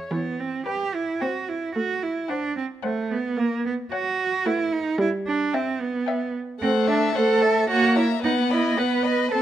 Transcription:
Already playing: violin C#5
0.11 viola E3, cello B3
0.40 cello C4
0.66 cello G4, violin B4 G5
0.94 cello E4
1.20 viola C4, cello F#4, violin C5 G5
1.49 cello E4
1.75 viola A3, cello F#4
2.03 cello E4
2.28 cello D4, violin C5 F#5
2.57 cello C4
2.82 cello A3, violin C5 F#5
3.11 cello B3
3.37 viola A#3, cello A#3
3.66 cello B3
3.92 cello F#4, violin C#5 F#5
4.46 viola A3, cello E4, violin B4 F#5
4.73 cello D#4
4.98 viola G3, cello E4
5.27 cello D4
5.53 cello C4, violin E5 G5
5.81 cello B3
6.06 violin E5 G5
6.60 viola A3, cello C4, violin C5 F#5
6.87 cello D4, violin E5 A5
7.15 viola A3, cello A4, violin C5 F#5
7.42 violin E5 A5
7.69 viola A#3, cello F#4, violin C#5 F#5
7.96 cello E4, violin E5 A#5
8.22 viola B3, cello D#4, violin B4 F#5
8.50 cello E4, violin D#5 B5
8.77 viola B3, violin B4 F#5, cello B4
9.03 violin D#5 B5
9.31 viola C4, cello A4, violin C5 A5

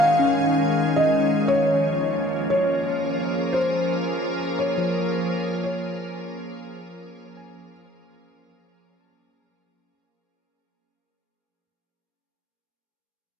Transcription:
Already playing: ambient pad D#3 G#3 C#4 C#5 G#5, tine electric piano D#4 D#5, felt piano F5
0.19 tine electric piano C#4
0.96 felt piano D#5
1.47 ambient pad F3, felt piano C#5
1.77 ambient pad A#3
2.50 felt piano C#5
2.56 ambient pad G#4 A#4
3.53 felt piano C5
4.59 felt piano C#5
4.78 tine electric piano F3
5.64 felt piano C#5
7.37 tine electric piano G#5

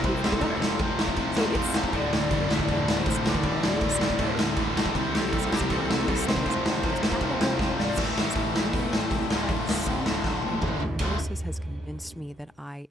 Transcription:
0.04 picked electric bass C2, distorted electric guitar C3 G3 C4, lead electric guitar C5, kick, crash
0.22 picked electric bass C2, distorted electric guitar C3 G3 C4, lead electric guitar A4, snare
0.32 kick
0.41 picked electric bass F1, distorted electric guitar F2 C3 F3, kick, crash
0.62 picked electric bass F1, snare
0.79 picked electric bass F1, distorted electric guitar F2 C3 F3, kick, crash
0.99 picked electric bass F1, distorted electric guitar F2 C3 F3, snare
1.08 kick
1.16 picked electric bass F1, distorted electric guitar F2 C3 F3, kick, crash
1.36 distorted electric guitar F2 C3 F3, snare
1.55 picked electric bass F1, distorted electric guitar F2 C3 F3, kick, crash
1.74 distorted electric guitar F2 C3 F3, picked electric bass F2, snare
1.84 kick
1.93 picked electric bass D1, distorted electric guitar D2 A2 D3, lead electric guitar D5, kick, crash
2.13 picked electric bass D1, lead electric guitar D5, snare
2.31 picked electric bass D1, distorted electric guitar D2 A2 D3, kick, crash
2.50 picked electric bass D1, distorted electric guitar D2 A2 D3, snare
2.54 lead electric guitar E5
2.59 lead electric guitar D5, kick
2.68 picked electric bass D1, distorted electric guitar D2 A2 D3, kick, crash
2.88 distorted electric guitar D2 A2 D3, snare
3.00 lead electric guitar C5
3.06 picked electric bass D1, distorted electric guitar D2 A2 D3, lead electric guitar C5, kick, crash
3.26 picked electric bass D2, distorted electric guitar D2 A2 D3, lead electric guitar D5, snare
3.34 kick
3.43 picked electric bass D1, distorted electric guitar D2 A2 D3, kick, crash
3.63 picked electric bass D1, lead electric guitar D5, snare
3.81 picked electric bass D1, distorted electric guitar D2 A2 D3, kick, crash
4.01 picked electric bass D1, distorted electric guitar D2 A2 D3, snare
4.10 kick
4.19 picked electric bass D1, distorted electric guitar D2 A2 D3, kick, crash
4.37 distorted electric guitar D2 A2 D3, snare
4.56 picked electric bass D1, distorted electric guitar D2 A2 D3, kick, crash
4.76 picked electric bass B1, distorted electric guitar D2 A2 D3, snare
4.86 kick
4.95 picked electric bass C2, distorted electric guitar C3 G3 C4, kick, crash
5.15 picked electric bass C2, lead electric guitar A4, snare
5.32 picked electric bass C2, distorted electric guitar C3 G3 C4, kick, crash
5.52 picked electric bass C2, distorted electric guitar C3 G3 C4, lead electric guitar G4, snare
5.61 kick
5.70 picked electric bass C2, distorted electric guitar C3 G3 C4, lead electric guitar A4, kick, crash
5.89 distorted electric guitar C3 G3 C4, snare
6.08 picked electric bass C2, distorted electric guitar C3 G3 C4, lead electric guitar A4, kick, crash
6.26 picked electric bass C2, distorted electric guitar C3 G3 C4, lead electric guitar C5, snare
6.36 kick
6.46 picked electric bass F1, distorted electric guitar F2 C3 F3, kick, crash
6.66 picked electric bass F1, snare
6.83 picked electric bass F1, distorted electric guitar F2 C3 F3, kick, crash
7.02 picked electric bass F1, distorted electric guitar F2 C3 F3, snare
7.12 kick
7.21 picked electric bass F1, distorted electric guitar F2 C3 F3, kick, crash
7.39 distorted electric guitar F2 C3 F3, snare
7.59 picked electric bass F1, distorted electric guitar F2 C3 F3, kick, snare
7.79 picked electric bass G#1, distorted electric guitar F2 C3 F3, lead electric guitar D5, snare
7.96 picked electric bass A1, distorted electric guitar A2 E3 A3 C4 E4 A4, kick, crash
8.17 picked electric bass A1, snare
8.36 picked electric bass A1, kick, open hi-hat
8.56 picked electric bass A1, snare
8.73 picked electric bass E1, kick, open hi-hat
8.93 picked electric bass A1, snare
9.11 picked electric bass C2, kick, open hi-hat
9.30 picked electric bass D1, distorted electric guitar D2 A2 D3 A3 F4, snare
9.49 picked electric bass D1, kick, open hi-hat
9.69 picked electric bass D1, snare
9.86 picked electric bass D1, kick, open hi-hat
10.06 picked electric bass D1, snare
10.24 picked electric bass D1, kick, snare
10.42 picked electric bass D1, high tom
10.62 picked electric bass A1, distorted electric guitar D2 A2, kick, mid tom
10.66 distorted electric guitar D3
10.80 picked electric bass A1, floor tom
10.99 picked electric bass D1, distorted electric guitar D2 A2 D3 A3 F4, kick, ride bell

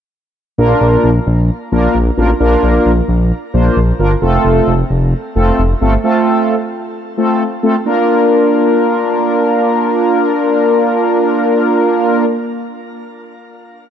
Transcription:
0.58 analog synth bass A#1, analog polysynth A#3 D4 F4 A#4
0.81 analog synth bass A#1
1.04 analog synth bass A#1
1.26 analog synth bass A#1
1.72 analog synth bass A#1, analog polysynth A#3 D4 F4 A#4
1.95 analog synth bass A#1
2.17 analog synth bass A1, analog polysynth A#3 D4 F4 A#4
2.40 analog synth bass A#1, analog polysynth A#3 D4 F4 A#4
2.63 analog synth bass A#1
2.85 analog synth bass A#1
3.08 analog synth bass A#1
3.54 analog synth bass A#1, analog polysynth A#3 D4 F4 C5
3.76 analog synth bass A#1
3.99 analog synth bass G1, analog polysynth A#3 D4 F4 A#4
4.22 analog synth bass F1, analog polysynth A3 C4 F4 A4
4.45 analog synth bass F1
4.67 analog synth bass F1
4.90 analog synth bass F1
5.36 analog synth bass F1, analog polysynth A3 C4 F4 A4
5.58 analog synth bass F1
5.81 analog synth bass G1, analog polysynth A3 C4 F4 A4
6.04 analog polysynth A3 C4 F4 A4
7.17 analog polysynth A3 C4 F4 A4
7.63 analog polysynth A3 C4 F4 A4
7.86 analog polysynth A#3 D4 F4 A#4

